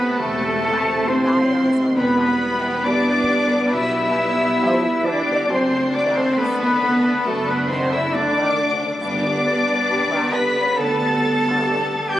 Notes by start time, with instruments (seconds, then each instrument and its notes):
Already playing: grand piano A2 C3 A3 E4, viola section C3 A3, cello section B3, french horn section B3, cor anglais B3, violin section C4 A4 B5, clarinet B4, flute B4
0.18 double bass section E1, grand piano E3, cello section A3, violin section A3 A5, french horn section A3, cor anglais A3, clarinet A4, flute A4
0.40 violin section C4
0.60 violin section E4
0.84 violin section C4
1.07 violin section A3 C6, grand piano A3 C4 E4, cello section C4, cor anglais C4, french horn section C4, clarinet C5, flute C5
1.28 violin section C4
1.50 violin section E4
1.73 violin section C4
1.95 double bass section E1, grand piano E2, violin section G3 B4 B5, viola section G3 B3, cello section B3, cor anglais B3, french horn section B3, flute B4, clarinet B4
2.18 violin section B3
2.40 violin section E4
2.62 violin section G4
2.84 grand piano G3 B3 E4, cello section D4, french horn section D4, cor anglais D4, violin section E4 D6, clarinet D5, flute D5
3.05 violin section B3
3.28 violin section G3
3.49 violin section B3
3.71 double bass section B1, grand piano B2, violin section E4 E6, cello section E4, cor anglais E4, french horn section E4, flute E5, clarinet E5
3.94 violin section G4
4.15 violin section E4
4.38 violin section B3
4.59 violin section G3, grand piano G3 B3 E4
4.82 violin section B3
5.04 cello section D4, cor anglais D4, french horn section D4, violin section E4 D6, flute D5, clarinet D5
5.26 violin section G4
5.48 double bass section F#1, grand piano F#2, violin section A3 A4 C6, viola section A3 D4, cello section C4, french horn section C4, cor anglais C4, clarinet C5, flute C5
5.72 violin section D4
5.93 cello section D4, french horn section D4, cor anglais D4, violin section F#4 D6, flute D5, clarinet D5
6.15 cello section C4, french horn section C4, cor anglais C4, violin section D4 C6, clarinet C5, flute C5
6.37 grand piano A3 D4 A4, violin section A3 B5, french horn section B3, cello section B3, cor anglais B3, clarinet B4, flute B4
6.60 violin section D4
6.82 violin section F#4
7.05 violin section D4
7.25 double bass section F#1, grand piano F#3, violin section A3 A5, french horn section A3, cello section A3, cor anglais A3, flute A4, clarinet A4
7.47 french horn section B3, cello section B3, cor anglais B3, violin section D4 B5, clarinet B4, flute B4
7.68 cello section C4, cor anglais C4, french horn section C4, violin section F#4 C6, clarinet C5
7.73 flute C5
7.90 violin section D4 E6, cello section E4, french horn section E4, cor anglais E4, clarinet E5, flute E5
8.10 violin section A3 D6, grand piano A3 D4 A4, cello section D4, cor anglais D4, french horn section D4, clarinet D5
8.16 flute D5
8.34 violin section D4
8.54 violin section F#4
8.78 violin section D4
8.99 double bass section G1, grand piano G2, violin section G3 B4 D6, viola section G3 B3, cello section D4, french horn section D4, cor anglais D4, clarinet D5, flute D5
9.23 violin section B3
9.45 violin section D4
9.67 violin section B3
9.89 violin section G3, grand piano B3 D4 G4
10.11 violin section B3
10.32 violin section D4 B6, cello section B4, french horn section B4, cor anglais B4, clarinet B5, flute B5
10.54 violin section B3
10.76 double bass section D2, grand piano D3, violin section G3 A6, french horn section A4, cello section A4, cor anglais A4, clarinet A5, flute A5
10.98 violin section B3
11.21 violin section D4
11.42 violin section B3
11.63 violin section G3, grand piano B3 D4 G4
11.85 violin section B3
12.07 violin section D4 G6, french horn section G4, cello section G4, cor anglais G4, clarinet G5, flute G5